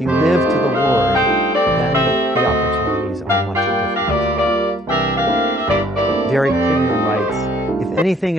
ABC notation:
X:1
M:4/4
L:1/16
Q:"Swing" 1/4=149
K:F
V:1 name="Saxophone section"
[A,_EGc]2 [A,EGc]4 [EAcf]4 [EAcg]4 [CGAd]2- | [CGAd]2 [CGAe]4 [C_GA_e]8 z2 | [DGBf]2 [FBdg]4 [DGBf]2 [B,FGd]2 [B,FGd]4 z2 | [DGBe]2 [DGBf]4 [DGBe]2 [B,EGd]2 [B,EGd]4 z3/2 _d/2 |
[CGAd]2 [CGA_e]4 [A,_EGc]2 [G,CEA]4 z2 [A,EGc]2 |]
V:2 name="Grand piano"
F,,4 [G,A,D_EF]2 z2 C,,4 [G,A,DEF]2 z2 | A,,,4 [A,CG]2 z2 D,,4 [CD_E^F]2 z2 | G,,4 [G,B,F]2 z2 D,,4 [G,B,F]2 z2 | [C,,E,]4 [A,B,CDE]2 z2 [G,,,G,,]4 [A,B,CDE]2 z2 |
F,,4 [G,A,D_EF]2 z2 C,,4 [G,A,DEF]2 z2 |]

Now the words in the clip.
you live to the Lord, then the opportunities are much different. Derek Kidner writes, if anything